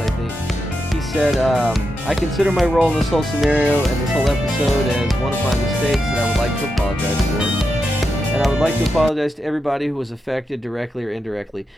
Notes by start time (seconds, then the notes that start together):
Already playing: A3 D4 F4
0.08 F1 F2, kick, closed hi-hat
0.29 D4, open hi-hat
0.40 F1
0.49 A3, kick, snare, closed hi-hat
0.71 F1 F4, open hi-hat
0.92 D4, kick, closed hi-hat
1.13 F1 F4, open hi-hat
1.33 A1 A3, kick, snare
1.55 A#1 D4, open hi-hat
1.76 C#2 C#3, kick, closed hi-hat
1.97 C4, open hi-hat
2.08 C#2
2.17 C2 G#3, kick, snare, closed hi-hat
2.39 C2 F4, open hi-hat
2.59 C2 C3, kick, closed hi-hat
2.81 A1 F4, open hi-hat
2.92 G4
3.01 A3, kick, snare, closed hi-hat
3.22 G1 E4, open hi-hat
3.43 F1 F2 A4, kick, crash
3.64 F1 A3, hi-hat pedal, open hi-hat, tambourine
3.85 C4, kick, snare, hi-hat pedal, open hi-hat, tambourine
4.06 A#1 A3 E5, hi-hat pedal, open hi-hat, tambourine
4.27 C2 A4 D5, kick, hi-hat pedal, open hi-hat, tambourine
4.48 A1 C4 C5, hi-hat pedal, open hi-hat, tambourine
4.68 A1 A3 D5, kick, snare, hi-hat pedal, open hi-hat, tambourine
4.89 F1 A4 C5, hi-hat pedal, open hi-hat, tambourine
5.10 G1 G2 G4 D5, kick, hi-hat pedal, open hi-hat, tambourine
5.32 A#3, hi-hat pedal, open hi-hat, tambourine
5.42 G1
5.52 D4 D5, kick, snare, hi-hat pedal, open hi-hat, tambourine
5.73 A#1 A#3, hi-hat pedal, open hi-hat, tambourine
5.93 D2 G4 F5, kick, hi-hat pedal, open hi-hat, tambourine
6.14 G1 C4, hi-hat pedal, open hi-hat, tambourine
6.25 D4
6.35 A#3, kick, snare, hi-hat pedal, open hi-hat, tambourine
6.56 G4, hi-hat pedal, open hi-hat, tambourine
6.77 D#2 D#3 G4, kick, hi-hat pedal, open hi-hat
6.98 D#2 A#3, hi-hat pedal, open hi-hat
7.19 D4, kick, snare, hi-hat pedal, open hi-hat, tambourine
7.40 G2 A#3 D#5, hi-hat pedal, open hi-hat, tambourine
7.61 A#1 G4 D5, kick, hi-hat pedal, open hi-hat, tambourine
7.82 G1 D4 C5, hi-hat pedal, open hi-hat, tambourine
8.02 G1 A#3 D5, kick, snare, tambourine
8.23 A1 G4 D5, hi-hat pedal, open hi-hat, tambourine
8.44 A#1 A#2 F4, kick, hi-hat pedal, open hi-hat, tambourine
8.65 A3, hi-hat pedal, open hi-hat
8.76 A#1
8.86 D4, kick, snare, hi-hat pedal, open hi-hat, tambourine